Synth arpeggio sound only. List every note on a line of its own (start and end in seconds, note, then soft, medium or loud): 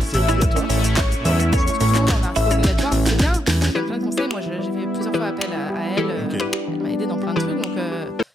3.75 3.85 E3 medium
3.90 3.99 G3 medium
4.03 4.13 B3 medium
4.17 4.26 E4 medium
4.31 4.41 G4 medium
4.45 4.54 E3 medium
4.58 4.68 G3 medium
5.01 5.10 G4 medium
5.14 5.24 E3 medium
5.29 5.38 G3 medium
5.56 5.65 E4 medium
5.70 5.80 G4 medium
5.97 6.07 E3 medium
6.12 6.21 G3 medium
6.25 6.35 B3 medium
6.40 6.49 E4 medium
6.53 6.63 G4 medium
6.67 6.76 E3 medium
6.81 6.91 G3 medium
7.23 7.32 G4 medium
7.36 7.46 E3 medium
7.51 7.60 G3 medium
7.79 7.88 E4 medium
7.92 8.02 G4 medium
8.19 8.23 A3 medium